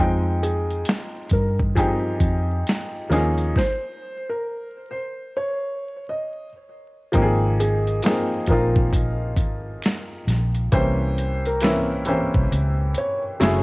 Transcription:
Already playing: F2 F3 G#3
0.00 C4 D#4 G5
0.43 G#4, closed hi-hat
0.71 closed hi-hat
0.85 snare, closed hi-hat
1.29 G2 A#4, kick, closed hi-hat
1.59 kick
1.75 F3 C4 D#4 G4 G#4, kick, closed hi-hat
2.20 F2, kick, closed hi-hat
2.67 snare, closed hi-hat
3.09 D#2 F3 A#3 C#4 D#4 G#4, closed hi-hat
3.14 snare
3.38 closed hi-hat
3.56 C5, kick, snare
4.29 A#4
4.91 C5
5.37 C#5
6.09 D#5
7.12 G#1 F3 A#3 C4 D#4, kick, closed hi-hat
7.16 G4
7.22 G#4
7.60 G#4, closed hi-hat
7.87 closed hi-hat
8.03 F3 A#3 C4 D#4, finger snap, snare, closed hi-hat
8.07 G#4
8.46 A#1 F3 A#3 C4, kick, closed hi-hat
8.51 D#4 F4 A#4
8.76 kick
8.93 kick, closed hi-hat
9.37 G#1, kick, closed hi-hat
9.82 finger snap, snare, closed hi-hat
10.27 A#1, snare, closed hi-hat
10.55 closed hi-hat
10.72 C2 E3 A#3 C4 C#4 G4 C5, kick, closed hi-hat
11.18 closed hi-hat
11.46 A#4, closed hi-hat
11.61 E3 A#3 C4 C#4, finger snap, snare, closed hi-hat
11.65 E4
12.05 E3 A#3 C4 C#4 C5, closed hi-hat
12.10 G4
12.34 C2, kick
12.52 C#2, closed hi-hat
12.94 C#5, closed hi-hat
13.40 F#1 F#3 A3 C#4 E4 G#4, finger snap, snare, closed hi-hat

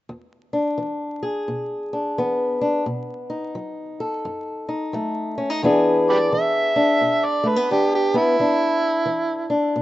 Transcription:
0.09 E2
0.53 D4
0.78 E3
1.23 G#4
1.48 B2
1.93 D4
2.18 E3 B3
2.61 D4
2.86 B2
3.30 D#4
3.55 F#3
4.00 A4
4.25 F#2
4.69 D#4
4.93 F#3 A3
5.38 C#4
5.50 D#4
5.63 E2 E3 B3 D4 G#4
6.10 G4 B4 D5
6.33 E3 E5
6.76 D4
7.01 B2
7.25 D5
7.43 A3
7.48 B4
7.56 B3
7.71 E3 D4 G4
7.95 G4
8.14 B3 E4
8.39 E2 D4
9.06 E3
9.50 D4
9.76 B2

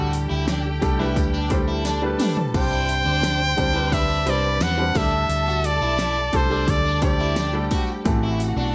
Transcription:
Already playing: D2 A2 G3 A3 D4 F#4 G4 A4 G5
0.13 open hi-hat, tambourine
0.30 D2 E4, tambourine
0.47 D4, snare, open hi-hat, tambourine
0.81 C2 G3 A3 D4 G4 A4, kick, open hi-hat, tambourine
0.99 G3 A3 D4 E4 G4 B4, snare
1.16 D2, kick, open hi-hat, tambourine
1.34 D4, tambourine
1.50 G3 A3 D4 G4 C5, kick, open hi-hat, tambourine
1.68 E4
1.85 D4 A4 A5, snare, open hi-hat, tambourine
2.02 G3 A3 D4 G4 B4
2.19 D4, mid tom, open hi-hat, tambourine
2.37 floor tom
2.53 C2 G2 G3 C4 D4 G4 C5 G5 C6, kick, crash, tambourine
2.71 E4
2.89 open hi-hat, tambourine
3.05 D2 D4
3.22 D4, snare, open hi-hat, tambourine
3.57 D2 G3 C4 D4 G4 C5, kick, open hi-hat, tambourine
3.74 G3 C4 D4 G4 B4
3.91 D4 B4 E5 B5, kick, open hi-hat, tambourine
4.09 tambourine
4.26 C2 G3 C4 D4 G4 C5 D5, open hi-hat, tambourine
4.44 tambourine
4.60 E2 C4 F#5, snare, open hi-hat, tambourine
4.78 G3 C4 D4 G4 C5
4.95 D2 A2 G3 A3 D4 G4 A4 E5 A5, kick, open hi-hat, tambourine
5.29 D2, open hi-hat, tambourine
5.48 F#4
5.64 D5, open hi-hat, tambourine
5.81 B1 E4, tambourine
5.99 E4, snare, open hi-hat, tambourine
6.33 C2 G3 A3 D4 G4 A4 C5, kick, open hi-hat, tambourine
6.50 G3 A3 D4 G4 A4
6.68 D2 D5, kick, open hi-hat, tambourine
6.86 D4
7.01 G3 A3 D4 G4 C5 D5 G5, kick, open hi-hat, tambourine
7.20 E4, tambourine
7.36 D4, snare, open hi-hat, tambourine
7.53 G3 A3 D4 G4 A4
7.71 F#4, kick, open hi-hat, tambourine
7.89 tambourine
8.04 A1 A2 E3 A3 C4 E4 F#4 G4 A4 F#5, kick, open hi-hat, tambourine
8.23 E4
8.40 open hi-hat, tambourine
8.56 B1 D4

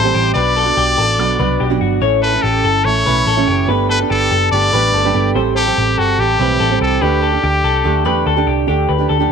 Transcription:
Already playing: A1 A4 C5
0.04 A2 E3 G3 C4 G4
0.14 A1 G4
0.34 B1 F#3 B3 D4 F#4 B4 D5
0.56 A4
0.65 B3 D4 F#4
0.77 B1 G4
0.98 A1 A4
1.18 B1 F#3 B3 D4 F#4
1.39 C2 B2 F#3 B3 D4 F#4 B4
1.60 B1 G4
1.70 B2 F#3 B3 D4 F#4
1.81 G1 F#4
2.01 A1 E3 A3 C#4 E4 A4 C#5
2.22 A4 B4
2.33 A3 C#4 E4
2.42 A1 G4 A4
2.64 G1 A4
2.85 A1 E3 A3 C#4 E4 C#5
3.06 B1 A2 E3 A3 C#4 E4 B4
3.27 A1 A4
3.37 A2 E3 A3 C#4 E4
3.48 F#1 G4
3.68 G1 A3 B3 D4 G4 A4 B4
3.90 A4 B4
3.99 D4 G4 B4
4.10 G1 G4 A4
4.31 F#1 A4
4.52 G1 A3 D4 G4 B4 D5
4.72 A1 G3 A3 D4 G4 B4
4.94 G1 A4
5.04 G3 A3 D4 G4 B4
5.14 G1 B3 G4 A4
5.35 A1 E3 G3 C4 G4 A4 C5
5.56 G4 A4
5.67 G3 C4 G4
5.77 A1 G4
5.98 G1 F#4 A4
6.18 A1 E3 G3 C4 G4
6.39 B1 A2 E3 G3 C4 G4 B4
6.60 A1 A4
6.71 A2 E3 G3 C4 G4
6.81 C2 G4 A4
7.01 D2 D3 A3 D4 G4 A4 B4
7.22 A4
7.32 A3 D4 G4
7.44 D2 G4
7.64 C2 A4
7.84 D2 D3 A3 D4 G4
8.05 E2 D3 A3 D4 G4 B4
8.26 D2 A4
8.36 D3 A3 D4 G4
8.47 C2 G4
8.67 D2 D3 A3 D4 G4 A4
8.89 D2 B4
8.98 A3 D4 G4
9.09 D2 A4
9.20 D3 A3 D4 G4

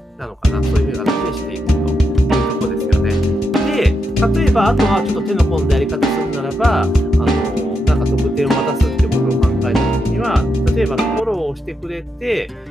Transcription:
0.44 C2 A#3 D4 D#4 G4, kick, closed hi-hat, muted conga
0.63 snare, closed hi-hat
0.75 kick, closed hi-hat, muted conga
0.94 muted fingered electric bass stroke, closed hi-hat
1.06 D#4 A#4 D5, snare, high conga
1.25 closed hi-hat
1.37 closed hi-hat
1.56 closed hi-hat
1.67 D2 A#3 D4 D#4 G4, kick, closed hi-hat, muted conga
1.88 closed hi-hat
2.00 kick, closed hi-hat
2.18 C2, kick, closed hi-hat
2.30 D#4 G4 A#4 D5, snare, high conga
2.50 closed hi-hat
2.61 G4 A#4, closed hi-hat, high conga
2.80 C5, closed hi-hat
2.92 F1 G#3 C4 D#4 G4, kick, closed hi-hat
3.10 snare, closed hi-hat
3.23 closed hi-hat, muted conga
3.42 muted fingered electric bass stroke, closed hi-hat
3.54 C4 D#4 G#4, snare, high conga
3.73 closed hi-hat
3.85 kick, closed hi-hat
4.03 closed hi-hat
4.16 A#1 G#3 C4 D4 G4, closed hi-hat, muted conga
4.35 closed hi-hat
4.47 kick, closed hi-hat, low conga
4.66 G1, closed hi-hat
4.78 G#3 D4 G4, snare, high conga
4.97 closed hi-hat
5.09 closed hi-hat, high conga
5.28 closed hi-hat
5.39 D#2 A#3 D4 F4 G4, kick, closed hi-hat
5.58 closed hi-hat
5.70 kick, closed hi-hat, muted conga
5.89 muted fingered electric bass stroke, closed hi-hat
6.02 A#3 D4 G4, snare, high conga
6.21 closed hi-hat
6.33 closed hi-hat
6.51 closed hi-hat
6.62 F2 A#3 D4 F4 G4, kick, closed hi-hat, muted conga
6.83 closed hi-hat
6.95 kick, closed hi-hat
7.13 D#2, kick, closed hi-hat
7.27 A#3 D4 G4, snare, high conga
7.45 closed hi-hat
7.57 closed hi-hat, high conga
7.75 closed hi-hat
7.87 C2 A#3 C#4 E4 G4, kick, closed hi-hat, muted conga
8.06 closed hi-hat
8.18 closed hi-hat, muted conga
8.37 muted fingered electric bass stroke, closed hi-hat
8.50 C#4 E4 A#4, snare, high conga
8.68 closed hi-hat
8.80 kick, closed hi-hat
8.98 kick, closed hi-hat
9.11 C3 A#3 C#4 E4 G4, closed hi-hat, muted conga
9.31 closed hi-hat
9.43 G2, kick, closed hi-hat, low conga
9.61 closed hi-hat
9.74 C2 C#4 E4 A#4, snare, high conga
9.93 closed hi-hat
10.05 A#1, closed hi-hat, high conga
10.24 closed hi-hat
10.34 C2 A#3 D4 D#4 G4, kick, closed hi-hat
10.54 closed hi-hat
10.67 kick, closed hi-hat, muted conga
10.86 closed hi-hat
10.98 D#3 A#3 D4, cross-stick, closed hi-hat, high conga

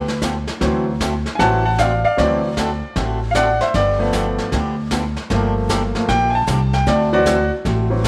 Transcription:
Already playing: D2 B4
0.08 snare
0.22 D3 F3 B3 D4 G4, kick, snare, hi-hat pedal
0.47 snare
0.61 D2 D3 E3 F#3 A3 C4 F#4 A4, brush sweep, kick, snare
1.00 D3 A3 C4 F#4 A4, kick, snare, hi-hat pedal
1.26 snare
1.35 A1 E3 F#5 G#5, brush sweep, snare
1.39 D3 F#3 A3 C4 F#4 A4 A5, kick
1.65 F#5 A5
1.78 D3 A3 C4 F#4 A4 D5 F5, kick, snare, hi-hat pedal
2.04 D5 F5
2.17 D2 D3 E3 F#3 A3 C4 F#4 A4 D5, brush sweep, kick, snare
2.57 D3 A3 C4 F#4 A4, kick, snare, hi-hat pedal
2.96 A1 D3 A3 C4 F#4 A4, brush sweep, kick, snare
3.31 F5, kick, snare, hi-hat pedal
3.35 D3 A3 C4 F#4 A4 D5 F#5
3.61 C5 E5, snare
3.74 G1 D3 F3 B3 D4 G4 D5, brush sweep, kick, snare
3.99 F3 A3 B3
4.13 D3 F3 B3 D4 G4, kick, snare, hi-hat pedal
4.38 snare
4.52 D2 D3 F3 B3 D4 G4, brush sweep, kick, snare
4.91 D3 F3 B3 D4 G4, kick, snare, hi-hat pedal
5.16 snare
5.30 G1 D3 F3 A3 A#3 D4 G4, brush sweep, kick, snare
5.69 D3 F3 A#3 D4 G4, kick, snare, hi-hat pedal
5.95 F3 A3 A#3, snare
6.08 A#1 D3 F3 A#3 D4 G4 G5, brush sweep, kick, snare
6.30 G#5
6.35 A5
6.47 C2 D3 F3 A#3 D4 G4, kick, snare, hi-hat pedal
6.73 G5, snare
6.86 D2 D3 A3 C4 F#4 A4 D5, brush sweep, kick, snare
7.13 E3 F#3 C4 F#4 D5
7.26 D3 A3 C4 F#4 A4, kick, snare, hi-hat pedal
7.65 A1 D3 A3 C4 F#4 A4, brush sweep, kick, snare
7.90 E3 F#3 C4
8.04 D3 A3, kick, snare, hi-hat pedal

